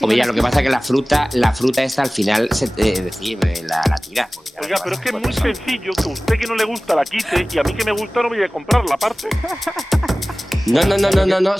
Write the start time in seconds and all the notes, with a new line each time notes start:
0.10 shaker
0.23 shaker
0.40 frame drum, shaker
0.52 kick, shaker
0.71 shaker
0.84 shaker
1.13 frame drum, shaker
1.31 shaker
1.43 kick, shaker
1.61 shaker
1.74 shaker
1.92 shaker
2.05 shaker
2.22 shaker
2.35 shaker
2.51 frame drum, shaker
2.66 shaker
2.82 frame drum, shaker
2.95 shaker
3.12 shaker
3.25 shaker
3.42 kick
3.56 shaker
3.72 shaker
3.86 kick, shaker
4.03 shaker
4.16 shaker
4.33 shaker
4.46 shaker
4.63 shaker
4.76 shaker
4.93 shaker
5.07 shaker
5.24 frame drum, shaker
5.37 kick, shaker
5.55 shaker
5.68 shaker
5.98 frame drum, shaker
6.16 shaker
6.28 kick, shaker
6.46 shaker
6.59 shaker
6.76 shaker
6.89 shaker
7.06 shaker
7.20 shaker
7.35 frame drum, shaker
7.50 shaker
7.65 frame drum, shaker
7.80 shaker
7.98 shaker
8.71 kick, closed hi-hat, shaker
8.87 closed hi-hat, shaker
9.01 shaker
9.19 shaker
9.31 finger snap, kick, closed hi-hat, shaker
9.49 shaker
9.62 shaker
9.79 closed hi-hat, shaker
9.92 kick, closed hi-hat, shaker
10.08 closed hi-hat, frame drum, shaker
10.22 shaker
10.39 shaker
10.52 finger snap, kick, closed hi-hat, shaker
10.68 closed hi-hat
10.82 frame drum, shaker
10.98 closed hi-hat, shaker
11.12 kick, closed hi-hat, shaker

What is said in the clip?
No las lo que pasa es que la fruta, la fruta esta al final, se, eh, decir, eh, la, la tira. Oiga, ¿qué pero es que es muy sencillo que usted que no le gusta la quite y a mí que me gusta no voy a comprarla aparte. No, no, no, no, no, no.